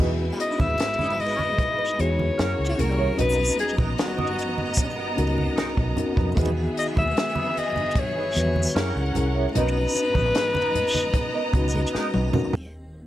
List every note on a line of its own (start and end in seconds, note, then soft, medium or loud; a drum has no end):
0.00 0.30 E2 medium
0.00 2.35 G#3 medium
0.00 1.24 B3 medium
0.00 0.11 D#4 medium
0.00 1.25 E4 medium
0.00 2.35 E4 medium
0.00 1.25 F#4 medium
0.00 0.12 G#4 medium
0.00 1.26 G#4 medium
0.00 2.35 B4 medium
0.00 0.12 B4 medium
0.00 low conga medium
0.38 0.58 D#5 medium
0.38 muted clean electric guitar stroke soft
0.38 closed hi-hat medium
0.59 0.75 D#2 medium
0.59 0.70 D#4 soft
0.59 0.69 G#4 soft
0.59 0.69 B4 soft
0.59 1.22 E5 loud
0.59 kick medium
0.59 high conga medium
0.79 muted clean electric guitar stroke soft
0.79 snare medium
0.79 closed hi-hat medium
0.79 muted conga soft
0.99 1.13 D#4 medium
0.99 1.12 G#4 medium
0.99 1.12 B4 medium
0.99 high conga medium
1.19 2.02 D#5 loud
1.19 muted clean electric guitar stroke soft
1.19 open hi-hat soft
1.19 muted conga soft
1.39 muted clean electric guitar stroke soft
1.39 high conga medium
1.58 muted clean electric guitar stroke soft
1.58 kick medium
1.58 closed hi-hat medium
1.79 1.92 D#4 medium
1.79 1.92 G#4 medium
1.79 1.91 B4 medium
1.98 2.29 E2 medium
1.98 2.38 B3 medium
1.98 2.38 D#4 medium
1.98 2.39 F#4 medium
1.98 2.38 G#4 medium
1.98 2.81 C#5 medium
1.98 muted clean electric guitar stroke soft
1.98 closed hi-hat medium
2.19 muted clean electric guitar stroke soft
2.19 high conga medium
2.38 2.54 F#2 medium
2.38 3.17 A#3 medium
2.38 2.70 C#4 medium
2.38 2.51 C#4 medium
2.38 2.70 E4 medium
2.38 2.51 E4 medium
2.38 3.17 F#4 medium
2.38 2.71 G#4 medium
2.38 2.52 A#4 medium
2.38 2.72 A#4 medium
2.38 3.17 C#5 medium
2.38 snare medium
2.38 closed hi-hat medium
2.38 muted conga soft
2.59 2.74 C#2 medium
2.77 3.09 C2 medium
2.77 3.09 C#4 medium
2.77 3.10 E4 medium
2.77 3.10 G#4 medium
2.77 3.19 A#4 medium
2.77 3.11 A#4 medium
2.77 muted clean electric guitar stroke soft
2.77 closed hi-hat medium
2.77 muted conga soft
2.77 low conga medium
2.98 3.09 C#4 soft
2.98 3.09 E4 soft
2.98 3.08 C#5 soft
3.17 3.49 B1 medium
3.17 6.33 B3 medium
3.17 4.43 C#4 medium
3.17 3.31 D#4 medium
3.17 4.44 D#4 medium
3.17 3.31 F#4 medium
3.17 4.44 F#4 medium
3.17 3.32 A#4 medium
3.17 3.56 B4 medium
3.17 4.45 B4 medium
3.17 6.33 D#5 medium
3.17 6.33 A#5 medium
3.17 closed hi-hat medium
3.17 muted conga soft
3.17 low conga medium
3.58 3.76 G#4 medium
3.58 muted clean electric guitar stroke soft
3.58 closed hi-hat medium
3.77 3.93 A#1 medium
3.77 3.88 D#4 soft
3.77 3.88 F#4 soft
3.77 3.87 A#4 soft
3.77 kick medium
3.77 high conga medium
3.98 4.74 F#4 medium
3.98 muted clean electric guitar stroke soft
3.98 snare medium
3.98 closed hi-hat medium
4.16 4.31 D#4 medium
4.16 4.30 F#4 medium
4.16 4.30 A#4 medium
4.16 high conga medium
4.36 muted clean electric guitar stroke soft
4.36 closed hi-hat medium
4.56 muted clean electric guitar stroke soft
4.56 high conga medium
4.76 muted clean electric guitar stroke soft
4.76 kick medium
4.76 closed hi-hat medium
4.96 5.10 D#4 medium
4.96 5.10 F#4 medium
4.96 5.09 A#4 medium
5.16 5.48 C#2 medium
5.16 5.79 C#4 medium
5.16 5.80 D#4 medium
5.16 5.81 F#4 medium
5.16 5.81 A#4 medium
5.16 muted clean electric guitar stroke soft
5.16 closed hi-hat medium
5.16 muted conga soft
5.36 muted clean electric guitar stroke soft
5.36 high conga medium
5.56 5.69 D#4 medium
5.56 5.70 F#4 medium
5.56 5.70 A#4 medium
5.56 muted fingered electric bass stroke soft
5.56 snare medium
5.56 closed hi-hat medium
5.56 muted conga soft
5.77 5.92 B1 medium
5.77 kick medium
5.96 6.28 C#4 medium
5.96 6.29 D#4 medium
5.96 6.29 F#4 medium
5.96 6.30 A#4 medium
5.96 muted clean electric guitar stroke soft
5.96 closed hi-hat medium
5.96 muted conga soft
5.96 low conga medium
6.16 6.32 F2 medium
6.16 6.27 D#4 soft
6.16 6.27 F#4 medium
6.16 6.26 B4 medium
6.16 kick medium
6.35 6.67 E2 medium
6.35 7.62 D#3 medium
6.35 7.62 B3 medium
6.35 8.71 B3 medium
6.35 6.49 D#4 medium
6.35 7.63 F#4 medium
6.35 6.49 G#4 medium
6.35 8.71 G#4 medium
6.35 7.63 G#4 medium
6.35 6.50 B4 medium
6.35 8.71 E5 medium
6.35 kick loud
6.35 closed hi-hat medium
6.35 muted conga soft
6.35 low conga medium
6.76 6.87 D#5 medium
6.76 muted clean electric guitar stroke soft
6.76 closed hi-hat medium
6.96 7.12 D#2 medium
6.96 7.07 D#4 soft
6.96 7.06 G#4 soft
6.96 7.06 B4 soft
6.96 7.60 E5 medium
6.96 kick medium
6.96 high conga medium
7.16 muted clean electric guitar stroke soft
7.16 snare medium
7.16 closed hi-hat medium
7.35 7.49 D#4 soft
7.35 7.49 G#4 medium
7.35 7.48 B4 medium
7.35 high conga medium
7.57 8.01 D#5 medium
7.57 closed hi-hat medium
7.57 muted conga soft
7.76 muted clean electric guitar stroke soft
7.76 high conga medium
7.95 9.17 C#5 medium
7.95 muted clean electric guitar stroke soft
7.95 kick medium
7.95 closed hi-hat medium
8.15 8.29 D#4 soft
8.15 8.28 G#4 medium
8.15 8.28 B4 medium
8.35 8.66 E2 medium
8.35 8.76 D#3 medium
8.35 8.75 B3 medium
8.35 8.76 F#4 medium
8.35 8.77 B4 medium
8.35 muted clean electric guitar stroke soft
8.35 closed hi-hat medium
8.55 muted clean electric guitar stroke soft
8.55 high conga medium
8.75 8.90 F#2 medium
8.75 9.07 C#4 medium
8.75 9.53 C#4 medium
8.75 8.88 C#4 medium
8.75 9.07 E4 medium
8.75 8.88 E4 medium
8.75 9.08 G#4 medium
8.75 9.53 A#4 medium
8.75 8.89 A#4 medium
8.75 9.08 A#4 medium
8.75 9.53 F#5 medium
8.75 snare medium
8.75 closed hi-hat medium
8.96 9.10 C#2 medium
9.14 9.45 C2 medium
9.14 9.46 C#4 medium
9.14 9.46 E4 medium
9.14 9.47 G#4 medium
9.14 9.48 A#4 medium
9.14 muted clean electric guitar stroke soft
9.14 closed hi-hat medium
9.14 muted conga soft
9.14 low conga medium
9.35 9.46 C#4 soft
9.35 9.45 E4 soft
9.35 9.45 C#5 soft
9.54 9.85 B1 medium
9.54 12.55 B3 medium
9.54 9.68 B3 medium
9.54 10.80 C#4 medium
9.54 10.80 D#4 medium
9.54 9.68 D#4 medium
9.54 10.81 F#4 medium
9.54 9.68 A#4 medium
9.54 11.91 B4 loud
9.54 10.81 B4 medium
9.54 12.55 D#5 medium
9.54 12.55 A#5 medium
9.54 closed hi-hat medium
9.54 muted conga soft
9.54 low conga medium
9.94 muted clean electric guitar stroke soft
9.94 closed hi-hat medium
9.94 muted conga soft
10.14 10.30 A#1 medium
10.14 10.25 B3 soft
10.14 10.25 D#4 soft
10.14 10.24 A#4 soft
10.14 kick medium
10.14 high conga medium
10.35 snare medium
10.35 closed hi-hat medium
10.53 10.68 B3 medium
10.53 10.67 D#4 medium
10.53 10.66 A#4 medium
10.53 high conga medium
10.75 closed hi-hat medium
10.75 low conga medium
10.93 muted clean electric guitar stroke soft
10.93 high conga medium
11.13 muted clean electric guitar stroke soft
11.13 kick medium
11.13 closed hi-hat medium
11.13 muted conga soft
11.33 11.47 B3 soft
11.33 11.47 D#4 medium
11.33 11.46 A#4 medium
11.53 11.84 C#2 medium
11.53 12.16 C#4 medium
11.53 12.16 D#4 medium
11.53 12.17 F#4 medium
11.53 12.18 B4 medium
11.53 muted clean electric guitar stroke soft
11.53 kick medium
11.53 closed hi-hat medium
11.53 muted conga soft
11.74 muted clean electric guitar stroke soft
11.74 high conga medium
11.93 12.06 B3 medium
11.93 12.06 D#4 medium
11.93 12.07 A#4 medium
11.93 muted fingered electric bass stroke soft
11.93 snare soft
12.14 12.29 B1 medium
12.14 high tom medium
12.32 12.55 C#4 medium
12.32 12.55 D#4 medium
12.32 12.55 F#4 medium
12.32 12.55 A#4 medium
12.32 muted clean electric guitar stroke soft
12.32 mid tom medium
12.32 muted conga soft
12.32 high conga soft
12.32 low conga medium